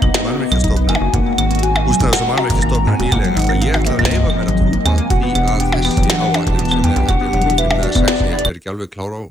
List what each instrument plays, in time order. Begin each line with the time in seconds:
Already playing: analog synth pad A#3 B3 D#4, soft synth lead D#5
0.02 analog synth bass B1, synth pluck B3, kick, closed hi-hat, claves
0.14 synth pluck B3, snare, closed hi-hat
0.27 synth pluck F#4
0.39 synth pluck B3, soft synth lead D#5
0.51 analog synth bass B1, synth pluck F#3, closed hi-hat, claves
0.64 synth pluck D#4, kick, closed hi-hat
0.76 synth pluck B4, closed hi-hat
0.88 analog synth bass F#1, synth pluck D#4, soft synth lead G#5, closed hi-hat, claves
0.95 percussion blips
1.01 analog synth bass F#1, synth pluck F#4
1.13 analog synth bass G#1, analog synth pad G#3 C4 F#4, synth pluck A#3, soft synth lead F#5, kick, closed hi-hat
1.26 synth pluck A#3
1.38 analog synth bass G#1, synth pluck A#3, closed hi-hat, claves
1.51 synth pluck A#3, closed hi-hat
1.55 closed hi-hat
1.59 soft synth lead G#5, closed hi-hat
1.63 synth pluck F#4, closed hi-hat
1.75 synth pluck A#3, percussion blips, claves
1.88 synth pluck F#3
2.00 analog synth bass G#1, synth pluck D#4, kick, closed hi-hat
2.13 synth pluck A#4, soft synth lead F#5, snare, closed hi-hat
2.25 synth pluck D#4
2.37 synth pluck F#4, soft synth lead A#5, percussion blips
2.50 analog synth bass G#1, synth pluck A#3, kick, closed hi-hat
2.62 synth pluck A#3, claves
2.75 synth pluck A#3, closed hi-hat
2.87 analog synth bass G#2, synth pluck A#3, soft synth lead G#5
2.99 analog synth bass D#1, synth pluck F#4, closed hi-hat
3.11 analog synth bass G#1, analog synth pad F3, synth pluck A#3, soft synth lead F#5, kick, closed hi-hat, claves
3.24 synth pluck F#3, closed hi-hat
3.37 analog synth bass G#1, synth pluck D#4, closed hi-hat
3.39 closed hi-hat
3.42 closed hi-hat
3.44 closed hi-hat
3.49 synth pluck A#4, claves
3.61 synth pluck D#4, soft synth lead F5, closed hi-hat
3.74 synth pluck F#4, percussion blips
3.86 synth pluck A#3, soft synth lead D#5, closed hi-hat
3.99 analog synth bass G#1, synth pluck A#3, kick, closed hi-hat, claves
4.02 kick
4.05 kick, snare, closed hi-hat
4.08 synth pluck A#3, kick
4.11 kick, closed hi-hat
4.14 kick, closed hi-hat
4.17 kick
4.20 synth pluck A#3, kick
4.24 kick
4.30 claves
4.36 synth pluck A#3, soft synth lead D#5
4.48 analog synth bass G#1, synth pluck F#3, closed hi-hat
4.61 synth pluck F#3, kick
4.73 synth pluck A#3, closed hi-hat
4.85 analog synth bass D#2, synth pluck C4, soft synth lead G#5, closed hi-hat, claves
4.98 synth pluck A#3, closed hi-hat
5.10 analog synth bass E1, analog synth pad E3 D4 G4, synth pluck F#4, soft synth lead F#5, kick, closed hi-hat
5.23 synth pluck B3
5.35 analog synth bass E1, synth pluck B3, closed hi-hat, claves
5.48 synth pluck B3, closed hi-hat
5.60 synth pluck B3, soft synth lead G5, closed hi-hat
5.72 synth pluck F#4, percussion blips
5.85 synth pluck B3, closed hi-hat, claves
5.91 closed hi-hat
5.97 analog synth bass E1, synth pluck F#3, kick, closed hi-hat
6.03 closed hi-hat
6.09 synth pluck D4, soft synth lead F#5, snare, closed hi-hat
6.22 synth pluck B4
6.34 synth pluck D4, soft synth lead A5, closed hi-hat, percussion blips
6.47 analog synth bass E1, synth pluck F#4, kick, closed hi-hat
6.59 synth pluck B3, closed hi-hat
6.65 closed hi-hat
6.71 synth pluck B3, claves
6.83 analog synth bass E2, synth pluck B3, soft synth lead G5, closed hi-hat
6.96 analog synth bass B1, synth pluck B3, closed hi-hat
7.08 analog synth bass E1, synth pluck F#4, soft synth lead F#5, kick, closed hi-hat, claves
7.21 synth pluck B3
7.33 analog synth bass E1, synth pluck F#3, closed hi-hat
7.42 closed hi-hat
7.46 synth pluck D4
7.50 closed hi-hat
7.58 synth pluck B4, soft synth lead E5, closed hi-hat, claves
7.70 synth pluck D4, percussion blips
7.83 synth pluck F#4, soft synth lead D5, closed hi-hat
7.95 analog synth bass E1, synth pluck B3, kick, closed hi-hat, claves
8.08 synth pluck B3, snare, closed hi-hat
8.20 synth pluck B3, kick
8.32 synth pluck B3, soft synth lead D5
8.39 closed hi-hat
8.45 analog synth bass E1, synth pluck F#4, closed hi-hat, claves